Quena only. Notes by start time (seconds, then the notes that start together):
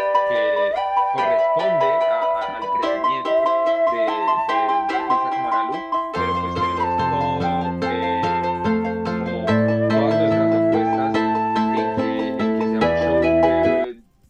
Already playing: D5
0.78 G5
1.20 F5
1.25 E5
1.62 E5
2.85 D5
3.26 E5
4.08 A5
4.50 G5
4.93 G5
4.99 A5
5.07 G5
6.17 C6
6.58 C6
6.79 A5 B5
7.43 G5
7.64 A5
7.85 A5
9.43 E5
9.50 D5
9.92 E5
9.99 D5
10.06 E5
10.74 G5
11.16 A5
12.82 D5
13.23 E5